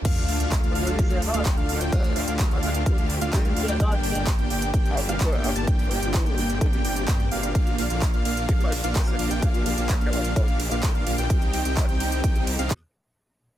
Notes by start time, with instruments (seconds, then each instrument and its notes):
0.05 detuned saw bass D2, string section D3 D4 F4 A4, supersaw synth A3 D4 F4 D5 F5, analog synth lead F5, kick, closed hi-hat, crash, sub drop
0.17 closed hi-hat
0.28 detuned saw bass D2, supersaw synth A3 D4 F4 D5 F5, analog synth lead F5, open hi-hat
0.40 detuned saw bass D2, supersaw synth A3 D4 F4 D5 F5, analog synth lead F5, closed hi-hat
0.52 kick, clap, closed hi-hat
0.64 detuned saw bass D2, supersaw synth A3 D4 F4 D5 F5, analog synth lead F5, closed hi-hat
0.75 detuned saw bass D2, supersaw synth A3 D4 F4 D5 F5, analog synth lead F5, open hi-hat
0.87 closed hi-hat
0.99 detuned saw bass D2, supersaw synth A3 D4 F4 F5, analog synth lead F5, kick, closed hi-hat
1.11 closed hi-hat
1.22 open hi-hat
1.34 detuned saw bass D2, supersaw synth A3 D4 F4 D5 F5, analog synth lead F5, closed hi-hat
1.46 detuned saw bass D2, analog synth lead G5, kick, clap, closed hi-hat
1.57 detuned saw bass D2, supersaw synth A3 D4 F4 D5 F5, analog synth lead F5, closed hi-hat
1.69 detuned saw bass D2, supersaw synth A3 D4 F4 D5 F5, analog synth lead F5, open hi-hat
1.81 detuned saw bass D2, supersaw synth A3 D4 F4 D5 G5, analog synth lead G5, closed hi-hat
1.92 detuned saw bass D2, supersaw synth A3 D4 F4 D5 F5, string section G4, analog synth lead F5, kick, closed hi-hat
2.04 closed hi-hat
2.16 detuned saw bass D2, supersaw synth A3 D4 F4 D5 F5, analog synth lead F5, open hi-hat
2.28 detuned saw bass D2, supersaw synth A3 D4 F4 D5 F5, analog synth lead F5, closed hi-hat
2.39 kick, clap, closed hi-hat
2.51 detuned saw bass D2, supersaw synth A3 D4 F4 D5 F5, analog synth lead F5, closed hi-hat
2.63 detuned saw bass D2, supersaw synth A3 D4 F4 D5 F5, analog synth lead F5, open hi-hat
2.75 closed hi-hat
2.86 detuned saw bass D2, supersaw synth A3 D4 F4 D5 F5, analog synth lead F5, kick, closed hi-hat
2.98 closed hi-hat
3.10 open hi-hat
3.21 detuned saw bass D2, supersaw synth A3 D4 F4 D5 F5, analog synth lead F5, closed hi-hat
3.33 detuned saw bass D2, supersaw synth A3 D4 F4 D5 G5, analog synth lead G5, kick, clap, closed hi-hat
3.45 detuned saw bass D2, supersaw synth A3 D4 F4 D5 F5, analog synth lead F5, closed hi-hat
3.56 detuned saw bass D2, supersaw synth A3 D4 F4 D5 F5, analog synth lead F5, open hi-hat
3.68 detuned saw bass D2, supersaw synth A3 D4 F4 D5 G5, analog synth lead G5, closed hi-hat
3.80 detuned saw bass G1, string section A#3, supersaw synth A#3 D4 G4 D5 G5, analog synth lead G5, kick, closed hi-hat
3.92 closed hi-hat
4.03 detuned saw bass G1, supersaw synth A#3 D4 G4 D5 G5, analog synth lead G5, open hi-hat
4.15 detuned saw bass G1, supersaw synth A#3 D4 G4 D5 G5, analog synth lead G5, closed hi-hat
4.27 kick, clap, closed hi-hat
4.38 detuned saw bass G1, supersaw synth A#3 D4 G4 D5 G5, analog synth lead G5, closed hi-hat
4.50 detuned saw bass G1, supersaw synth A#3 D4 G4 D5 G5, analog synth lead G5, open hi-hat
4.62 closed hi-hat
4.74 detuned saw bass G1, supersaw synth G4 D5 G5, analog synth lead G5, kick, closed hi-hat
4.86 closed hi-hat
4.97 open hi-hat
5.09 detuned saw bass G1, supersaw synth A#3 D4 G4 D5 F5, analog synth lead F5, closed hi-hat
5.21 detuned saw bass G1, supersaw synth A#3 D4 G4 D5 A5, analog synth lead A5, kick, clap, closed hi-hat
5.32 detuned saw bass G1, supersaw synth A#3 D4 G4 D5 G5, analog synth lead G5, closed hi-hat
5.44 detuned saw bass G1, supersaw synth A#3 D4 G4 D5 G5, analog synth lead G5, open hi-hat
5.56 detuned saw bass G1, supersaw synth A#3 D4 G4 D5 A5, analog synth lead A5, closed hi-hat
5.67 detuned saw bass G1, supersaw synth A#3 D4 G4 D5 G5, string section C4, analog synth lead G5, kick, closed hi-hat
5.79 closed hi-hat
5.91 detuned saw bass G1, supersaw synth A#3 D4 G4 D5 G5, analog synth lead G5, open hi-hat
6.03 detuned saw bass G1, supersaw synth A#3 D4 G4 D5 G5, analog synth lead G5, closed hi-hat
6.14 kick, clap, closed hi-hat
6.26 detuned saw bass G1, supersaw synth A#3 D4 G4 D5 G5, analog synth lead G5, closed hi-hat
6.38 detuned saw bass G1, supersaw synth A#3 D4 G4 D5 G5, analog synth lead G5, open hi-hat
6.49 closed hi-hat
6.61 detuned saw bass G1, supersaw synth A#3 D4 G4 D5 G5, analog synth lead G5, kick, closed hi-hat
6.73 closed hi-hat
6.84 detuned saw bass G1, supersaw synth A#3 D4 G4 D5 G5, analog synth lead G5, open hi-hat
6.96 closed hi-hat
7.08 detuned saw bass G2, analog synth lead G5, kick, clap, closed hi-hat
7.20 closed hi-hat
7.31 detuned saw bass G1, supersaw synth A#3 D4 G4 D5 F5, analog synth lead F5, open hi-hat
7.43 closed hi-hat
7.55 detuned saw bass A#1, supersaw synth A#3 D4 F4 D5 F5, string section D4 F4, analog synth lead F5, kick, closed hi-hat, ride
7.67 closed hi-hat
7.78 detuned saw bass A#1, supersaw synth A#3 D4 F4 D5 F5, analog synth lead F5, open hi-hat, ride
7.90 detuned saw bass A#1, supersaw synth A#3 D4 F4 D5 F5, analog synth lead F5, closed hi-hat
8.02 kick, clap, closed hi-hat, ride
8.14 detuned saw bass A#1, supersaw synth A#3 D4 F4 D5 F5, analog synth lead F5, closed hi-hat
8.25 detuned saw bass A#1, supersaw synth A#3 D4 F4 D5 F5, analog synth lead F5, open hi-hat, ride
8.37 closed hi-hat
8.49 detuned saw bass A#1, supersaw synth A#3 D4 F4 D5 F5, analog synth lead F5, kick, closed hi-hat, ride
8.61 closed hi-hat
8.72 open hi-hat, ride
8.84 detuned saw bass A#1, supersaw synth A#3 D4 F4 D5 F5, analog synth lead F5, closed hi-hat
8.96 detuned saw bass A#1, supersaw synth A#3, analog synth lead G5, kick, clap, closed hi-hat, ride
9.07 detuned saw bass A#1, supersaw synth A#3 D4 F4 D5 F5, analog synth lead F5, closed hi-hat
9.19 detuned saw bass A#1, supersaw synth A#3 D4 F4 D5 F5, analog synth lead F5, open hi-hat, ride
9.31 detuned saw bass A#1, supersaw synth A#3 D4 F4 D5 G5, analog synth lead G5, closed hi-hat
9.42 detuned saw bass A#1, supersaw synth A#3 D4 F4 D5 F5, string section G4, analog synth lead F5, kick, closed hi-hat, ride
9.54 closed hi-hat
9.66 detuned saw bass A#1, supersaw synth A#3 D4 F4 D5 F5, analog synth lead F5, open hi-hat, ride
9.78 detuned saw bass A#1, supersaw synth A#3 D4 F4 D5 F5, analog synth lead F5, closed hi-hat
9.89 kick, clap, closed hi-hat, ride
10.01 detuned saw bass A#1, supersaw synth A#3 D4 F4 D5 F5, analog synth lead F5, closed hi-hat
10.13 detuned saw bass A#1, supersaw synth A#3 D4 F4 D5 F5, analog synth lead F5, open hi-hat, ride
10.24 closed hi-hat
10.36 detuned saw bass A#1, supersaw synth A#3 D4 F4 D5 F5, analog synth lead F5, kick, closed hi-hat, ride
10.48 closed hi-hat
10.60 open hi-hat, ride
10.71 detuned saw bass A#1, supersaw synth A#3 D4 F4 D5 F5, analog synth lead F5, closed hi-hat
10.83 detuned saw bass A#1, supersaw synth A#3 D4 F4 D5 G5, analog synth lead G5, kick, clap, closed hi-hat, ride
10.95 detuned saw bass A#1, supersaw synth A#3 D4 F4 D5 F5, analog synth lead F5, closed hi-hat
11.06 detuned saw bass A#1, supersaw synth A#3 D4 F4 D5 F5, analog synth lead F5, open hi-hat, ride
11.18 detuned saw bass A#1, supersaw synth A#3 D4 F4 D5 G5, analog synth lead G5, closed hi-hat
11.30 detuned saw bass C2, string section C3 C4 D#4, supersaw synth C4 D#4 D#5, analog synth lead G5, kick, closed hi-hat, ride
11.42 closed hi-hat
11.53 detuned saw bass C2, supersaw synth C4 D#4 G4 D#5 G5, analog synth lead G5, open hi-hat, ride
11.65 detuned saw bass C2, supersaw synth C4 D#4 G4 D#5 G5, analog synth lead G5, closed hi-hat
11.77 kick, clap, closed hi-hat, ride
11.88 detuned saw bass C2, supersaw synth C4 D#4 G4 D#5 G5, analog synth lead G5, closed hi-hat
12.00 detuned saw bass C2, supersaw synth C4 D#4 G4 D#5 G5, analog synth lead G5, open hi-hat, ride
12.12 closed hi-hat
12.24 detuned saw bass C2, supersaw synth C4 D#4 G4 G5, analog synth lead G5, kick, closed hi-hat, ride
12.36 closed hi-hat
12.47 open hi-hat, ride
12.59 detuned saw bass C2, supersaw synth C4 D#4 G4 D#5 F5, analog synth lead F5, closed hi-hat
12.71 detuned saw bass C2, supersaw synth C4 D#4 G4 D#5, analog synth lead A5, kick, clap, closed hi-hat, ride